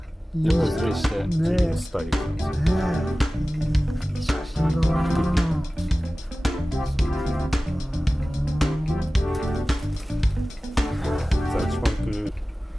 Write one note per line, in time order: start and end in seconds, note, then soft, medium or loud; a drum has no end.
0.50 0.70 E1 loud
0.50 0.96 A3 medium
0.50 0.97 D4 medium
0.50 0.97 F#4 medium
0.50 0.97 G4 medium
0.50 kick loud
0.50 closed hi-hat loud
0.64 muted clean electric guitar stroke soft
0.77 0.98 E1 medium
0.77 0.89 A3 medium
0.77 closed hi-hat medium
0.91 1.02 B3 medium
0.91 closed hi-hat soft
1.04 kick loud
1.04 snare loud
1.04 clap medium
1.18 1.28 G1 medium
1.18 1.29 D4 medium
1.31 muted clean electric guitar stroke soft
1.31 closed hi-hat medium
1.45 1.55 A1 medium
1.45 1.56 D4 medium
1.45 closed hi-hat soft
1.58 1.79 G1 medium
1.58 kick loud
1.58 closed hi-hat medium
1.72 1.83 B3 medium
1.72 closed hi-hat soft
1.85 muted clean electric guitar stroke soft
1.85 closed hi-hat medium
1.99 2.10 B3 medium
1.99 closed hi-hat medium
2.12 2.24 A3 medium
2.12 2.24 D4 medium
2.12 2.24 F#4 medium
2.12 2.24 G4 medium
2.12 muted clean electric guitar stroke soft
2.12 kick loud
2.12 snare loud
2.12 clap medium
2.26 2.36 G1 medium
2.26 2.37 D4 medium
2.39 2.50 E1 medium
2.39 2.51 A3 medium
2.39 2.51 D4 medium
2.39 2.50 E4 medium
2.39 2.51 F#4 medium
2.39 2.51 G4 medium
2.39 closed hi-hat medium
2.53 2.63 D#1 medium
2.53 closed hi-hat medium
2.66 2.87 E1 loud
2.66 3.13 A3 medium
2.66 3.13 D4 medium
2.66 3.13 F#4 medium
2.66 3.13 G4 medium
2.66 kick loud
2.66 closed hi-hat medium
2.80 muted clean electric guitar stroke soft
2.80 closed hi-hat soft
2.93 3.14 E1 medium
2.93 3.05 A3 medium
2.93 closed hi-hat medium
3.07 3.18 B3 medium
3.07 closed hi-hat soft
3.20 kick loud
3.20 snare loud
3.20 clap medium
3.34 3.44 B1 medium
3.34 3.45 D4 medium
3.48 muted clean electric guitar stroke soft
3.48 closed hi-hat medium
3.61 3.71 A1 medium
3.61 3.72 D4 medium
3.61 closed hi-hat medium
3.75 3.95 G1 medium
3.75 kick loud
3.75 closed hi-hat medium
3.88 3.99 B3 medium
4.02 4.22 G1 medium
4.02 muted clean electric guitar stroke soft
4.02 closed hi-hat medium
4.15 4.26 B3 medium
4.15 closed hi-hat medium
4.28 4.40 A3 medium
4.28 4.40 D4 medium
4.28 4.40 F#4 medium
4.28 4.41 A4 medium
4.28 kick loud
4.28 snare loud
4.28 clap medium
4.56 4.76 C#2 medium
4.56 4.67 A3 medium
4.56 4.67 D4 medium
4.56 4.67 F#4 medium
4.56 4.68 A4 medium
4.56 muted clean electric guitar stroke soft
4.56 closed hi-hat medium
4.69 4.80 B3 medium
4.69 closed hi-hat medium
4.82 5.03 D2 loud
4.82 5.29 C4 medium
4.82 5.29 E4 medium
4.82 5.29 F4 medium
4.82 5.29 G4 medium
4.82 kick loud
4.82 closed hi-hat medium
4.96 muted clean electric guitar stroke soft
5.09 5.30 D2 medium
5.09 5.21 B3 medium
5.09 closed hi-hat medium
5.23 5.34 C4 medium
5.23 closed hi-hat soft
5.37 kick loud
5.37 snare medium
5.37 clap medium
5.50 5.61 E2 medium
5.50 5.61 D4 medium
5.50 closed hi-hat soft
5.63 muted clean electric guitar stroke soft
5.63 closed hi-hat medium
5.77 5.88 F2 medium
5.77 5.88 D4 medium
5.77 closed hi-hat soft
5.91 6.11 E2 medium
5.91 kick loud
5.91 closed hi-hat medium
6.04 6.15 C4 medium
6.04 closed hi-hat soft
6.17 muted clean electric guitar stroke soft
6.17 closed hi-hat medium
6.31 6.42 C4 medium
6.31 closed hi-hat medium
6.45 6.56 C4 medium
6.45 6.56 E4 medium
6.45 6.57 F4 medium
6.45 6.57 A4 medium
6.45 kick loud
6.45 snare loud
6.45 clap medium
6.58 6.69 E2 medium
6.58 6.69 D4 medium
6.71 6.82 C2 medium
6.71 6.83 C4 medium
6.71 6.83 E4 medium
6.71 6.84 F4 medium
6.71 6.84 G4 loud
6.71 closed hi-hat medium
6.86 6.96 C#2 medium
6.86 closed hi-hat medium
6.99 7.19 D2 medium
6.99 7.45 C4 medium
6.99 7.45 E4 medium
6.99 7.45 F4 medium
6.99 7.46 G4 medium
6.99 kick loud
6.99 closed hi-hat loud
7.12 muted clean electric guitar stroke soft
7.12 closed hi-hat soft
7.25 7.46 D2 medium
7.25 7.37 B3 medium
7.25 closed hi-hat medium
7.39 7.51 C4 medium
7.39 closed hi-hat soft
7.53 kick loud
7.53 snare loud
7.53 clap medium
7.66 7.77 F2 medium
7.66 7.77 D4 medium
7.66 closed hi-hat soft
7.80 muted clean electric guitar stroke soft
7.80 closed hi-hat medium
7.93 8.04 E2 medium
7.93 8.04 D4 medium
7.93 closed hi-hat medium
8.07 8.27 D2 medium
8.07 kick loud
8.07 closed hi-hat medium
8.20 8.31 C4 medium
8.34 8.54 D2 medium
8.34 muted clean electric guitar stroke soft
8.34 closed hi-hat medium
8.47 8.59 C4 medium
8.47 closed hi-hat medium
8.61 8.73 C4 medium
8.61 8.72 D4 medium
8.61 8.73 E4 medium
8.61 8.73 F4 medium
8.61 8.73 G4 medium
8.61 kick loud
8.61 snare loud
8.61 clap medium
8.88 9.08 D#2 medium
8.88 8.99 C4 medium
8.88 9.00 E4 medium
8.88 9.00 F4 medium
8.88 9.00 G4 medium
8.88 muted clean electric guitar stroke soft
8.88 closed hi-hat medium
9.01 9.13 C4 medium
9.01 closed hi-hat medium
9.15 9.35 E1 loud
9.15 9.61 A3 medium
9.15 9.61 D4 medium
9.15 9.61 F#4 medium
9.15 9.62 G4 medium
9.15 kick loud
9.15 closed hi-hat medium
9.28 muted clean electric guitar stroke soft
9.42 9.62 E1 medium
9.42 9.53 A3 medium
9.42 closed hi-hat medium
9.55 9.67 B3 medium
9.55 closed hi-hat soft
9.69 kick loud
9.69 snare loud
9.69 clap medium
9.82 9.93 G1 medium
9.82 9.94 D4 medium
9.82 closed hi-hat soft
9.96 muted clean electric guitar stroke soft
9.96 closed hi-hat medium
10.10 10.20 A1 medium
10.10 10.21 D4 medium
10.10 closed hi-hat soft
10.23 10.43 G1 medium
10.23 kick loud
10.23 closed hi-hat medium
10.37 10.48 B3 medium
10.50 muted clean electric guitar stroke soft
10.50 closed hi-hat medium
10.63 10.75 B3 medium
10.63 closed hi-hat medium
10.77 10.89 A3 medium
10.77 10.89 D4 medium
10.77 10.89 F#4 medium
10.77 10.89 A4 medium
10.77 kick loud
10.77 snare loud
10.77 clap medium
10.91 11.01 G1 medium
10.91 11.02 D4 medium
11.04 11.14 E1 medium
11.04 11.16 A3 medium
11.04 11.16 D4 medium
11.04 11.15 E4 medium
11.04 11.16 F#4 medium
11.04 11.16 A4 medium
11.04 closed hi-hat medium
11.18 11.28 D#1 medium
11.18 closed hi-hat soft
11.31 11.52 E1 loud
11.31 11.78 A3 medium
11.31 11.78 D4 medium
11.31 11.78 F#4 medium
11.31 11.78 G4 medium
11.31 kick loud
11.31 closed hi-hat loud
11.45 muted clean electric guitar stroke soft
11.45 closed hi-hat soft
11.58 11.78 E1 medium
11.58 11.70 A3 medium
11.58 closed hi-hat medium
11.72 11.83 B3 medium
11.72 closed hi-hat soft
11.85 kick loud
11.85 snare loud
11.85 clap medium
11.98 12.09 B1 medium
11.98 12.10 D4 medium
12.12 muted clean electric guitar stroke soft
12.12 closed hi-hat medium
12.26 12.29 D4 medium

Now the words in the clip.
うん。横付けして。ね。ジミのスタイルなんですよね。ねえいい写真だな。そうですね。うー。んザイチファンク